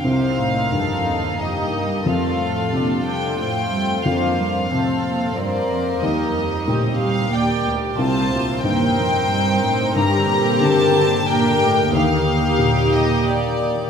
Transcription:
<<
  \new Staff \with { instrumentName = "Violin section" } { \time 3/4 \key c \dorian \tempo 4 = 91 f''2 ees''4 | f''4. g''8 g''4 | f''2 d''4 | ees''4. f''8 g''8 r8 |
a''4 g''2 | bes''4 a''4 g''4 | f''4. ees''8 d''4 | }
  \new Staff \with { instrumentName = "Violin section" } { \time 3/4 \key c \dorian << { c''4 a'4 g'4 | a'2 c''4 | c''4 c''4 c''4 | g'4 g'2 |
c''4 c''2 | bes'2 bes'4 | g'2. | } \\ { ees'2. | f'4 f'2~ | f'4 a'4 bes'4~ | bes'4 g'4 g'4 |
f'4 ees'4 ees'4 | g'2 g'4 | g'2. | } >> }
  \new Staff \with { instrumentName = "Harp" } { \time 3/4 \key c \dorian \tuplet 3/2 { c8 g8 bes8 ees'8 c''8 ees'8 bes8 g8 bes8 } | \tuplet 3/2 { f8 a8 f'8 c''8 a'8 c''8 f'8 a8 f'8 } | \tuplet 3/2 { f8 c'8 f'8 c''4 c''8 f'4 f'8 } | \tuplet 3/2 { g8 ees'4 g'8 ees''8 g'8~ g'8 ees'4 } |
\tuplet 3/2 { c8 g4 g'8 ees''8 g'8~ g'8 g8 c'8 } | \tuplet 3/2 { g,8 d4 g'8 d''8 g'8~ g'8 d8 a8 } | \tuplet 3/2 { ees8 ees'8 bes8 g'8 g''8 g'8 bes8 ees'8 bes8 } | }
  \new Staff \with { instrumentName = "Viola section" } { \time 3/4 \key c \dorian << { c'2 ees'4 | c'4 d'4 c'4 | d'4 c'2 | ees'2 d''4 |
c'4 c'2~ | c'2 d'4 | ees'2. | } \\ { c'2 bes4 | a4 g4 a4 | bes4 c'4 bes4 | bes4 c'4 bes4~ |
bes4 bes'2 | g4 bes4 bes'4 | bes2. | } >> }
  \new Staff \with { instrumentName = "Cello section" } { \clef bass \time 3/4 \key c \dorian c8 a,8 f,8 ees,8 f,8 g,8 | f,8 a,8 bes,8 c8 a,8 g,8 | f,8 g,8 a,8 bes,8 g,8 f,8 | ees,8 f,8 a,8 g,8 ees,8 d,8 |
c,8 d,8 ees,8 f,8 g,8 a,8 | g,8 bes,8 c8 d8 bes,8 a,8 | ees,2. | }
  \new Staff \with { instrumentName = "Felt piano" } { \clef bass \time 3/4 \key c \dorian c,8 r8 g,4 r4 | f,4 c4. r8 | f,8 r8 c4 r4 | ees,8 r8 bes,4. r8 |
c,8 r8 g,8 r4. | g,4 d2 | ees,4 bes,2 | }
>>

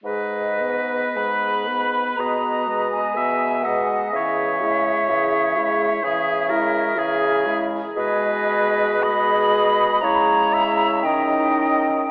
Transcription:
<<
  \new Staff \with { instrumentName = "Flute" } { \time 4/4 \key gis \minor \tempo 4 = 60 dis''4 b''4 ais''8. gis''8. fis''8 | e''2.~ e''8. r16 | dis''4 b''4 ais''4 g''4 | }
  \new Staff \with { instrumentName = "Oboe" } { \time 4/4 \key gis \minor b'2 dis''4 e''8 dis''8 | cis''2 gis'8 ais'8 gis'8 r8 | b'4 dis''4 cis''8 e''8 dis''4 | }
  \new Staff \with { instrumentName = "Clarinet" } { \time 4/4 \key gis \minor gis'8 b'8 gis'8 b'8 gis'8 b'8 gis'8 b'8 | gis'8 e'8 gis'8 e'8 gis'8 e'8 gis'8 e'8 | gis'4 gis'4 e'4 dis'4 | }
  \new Staff \with { instrumentName = "French horn" } { \clef bass \time 4/4 \key gis \minor gis8 b8 gis8 b8 b8 gis8 b8 gis8 | e8 gis8 e8 gis8 e8 gis8 e8 gis8 | gis4 gis4 gis4 cis'4 | }
  \new Staff \with { instrumentName = "Bassoon" } { \clef bass \time 4/4 \key gis \minor gis,4 gis,4 b,4 b,4 | cis4 cis4 cis4 cis4 | b,2 cis4 dis4 | }
>>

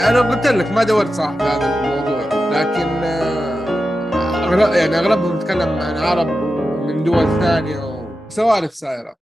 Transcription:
<<
  \new Staff \with { instrumentName = "Grand piano" } { \time 3/4 \key aes \major \tempo 4 = 129 <bes' f''>2 r4 | <aes' ees''>8 <bes' g''>8 <aes' f''>8 ees''16 des''16 <aes' ees''>8 <bes' g''>8 | <bes' f''>4 <g' ees''>4 <f' des''>4 | <ees' c''>8 <aes' f''>8 <aes' ees''>8 <f' des''>8 <ees' c''>4 |
des''16 ees''16 f''16 des''16 <g' ees''>8 <ees' c''>8 <g' des''>4 | <aes,, ees, aes c' ees' aes' c''>8 r2 r8 | }
  \new Staff \with { instrumentName = "Grand piano" } { \time 3/4 \key aes \major bes,,4 des'4 <f des'>4 | c,4 <c' ees'>4 <aes c' ees'>4 | des,4 <bes des'>4 <f bes des'>4 | ees,4 <aes c'>4 <ees aes c'>4 |
ees,4 <g bes>4 <ees g bes>4 | r2. | }
>>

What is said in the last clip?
أنا قلت لك ما دورت صراحة في هذا الموضوع لكن أغلب يعني أغلبهم يتكلم عن عرب ومن دول ثانية وسوالف سايرة.